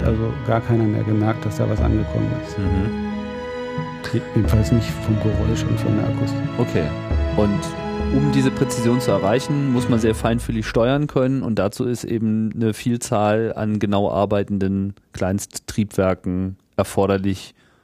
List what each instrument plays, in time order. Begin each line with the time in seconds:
Already playing: double bass section G#1, cello section C#3, pipe organ B3 D#4 B4 G#5, french horn section C#4, violin section C#5, impact
0.01 viola section G#4 D#5, taiko
0.23 viola section B4 G#5
0.44 cello section B2, french horn section B3, viola section G#4 D#5, violin section B4
0.66 viola section B4 G#5
0.89 viola section G#4 D#5
1.11 cello section D#3, french horn section D#4, viola section B4 G#5, violin section D#5
1.34 viola section G#4 D#5
1.55 viola section B4 G#5
1.76 cello section D#3, french horn section D#4, viola section G#4 D#5, violin section D#5, taiko
2.00 viola section B4 G#5, taiko mid
2.22 viola section G#4 D#5, taiko mid
2.43 cello section G#3, french horn section G#4, viola section B4 G#5, violin section G#5
2.66 viola section G#4 D#5, taiko
2.88 viola section B4 G#5
3.11 cello section B3, viola section G#4 D#5, french horn section B4, violin section B5
3.33 viola section B4 G#5
3.56 viola section G#4 D#5
3.78 viola section B4 G#5, taiko mid
4.01 viola section G#4 D#5
4.22 viola section B4 G#5
4.43 double bass section A1, cello section E3, pipe organ A3 C#4 C#5, french horn section E4, violin section E5, viola section E5 A5, taiko
4.67 viola section C#5, taiko mid
4.89 viola section E5 A5, taiko mid
5.10 cello section D#3, french horn section D#4, viola section C#5, violin section D#5
5.34 viola section E5 A5, taiko
5.56 viola section C#5
5.77 cello section C#3, french horn section C#4, violin section C#5, viola section E5 A5
6.00 viola section C#5
6.21 viola section E5 A5
6.43 cello section E3, french horn section E4, viola section C#5, violin section E5, taiko mid
6.66 viola section E5 A5
6.88 viola section C#5
7.10 double bass section E1, cello section E3, pipe organ G#3 E4 B4, french horn section E4, viola section G#4 G#5, violin section E5, taiko
7.33 viola section B4 B5, taiko mid
7.55 viola section G#4 G#5, taiko mid
7.76 cello section G#3, french horn section G#4, viola section B4 B5, violin section G#5
8.00 viola section G#4 G#5, taiko
8.23 viola section B4 B5
8.43 cello section B3, viola section G#4 G#5, french horn section B4, violin section B5
8.68 viola section B4 B5
8.90 viola section G#4 G#5
9.10 viola section B4 B5, taiko mid
9.33 viola section G#4 G#5
9.55 viola section B4 B5
9.76 double bass section G#1, pipe organ G#3 G#4 B4 D#5, viola section B3 B4, cello section B3, violin section B4, french horn section B4, sub drop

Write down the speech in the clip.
mhm. also gar keiner mehr gemerkt, dass da was angekommen ist. Mhm. Jedenfalls nicht vom Geräusch und von der Akustik. Okay. Und um diese Präzision zu erreichen, muss man sehr feinfühlig steuern können und dazu ist eben eine Vielzahl an genau arbeitenden Kleinsttriebwerken erforderlich,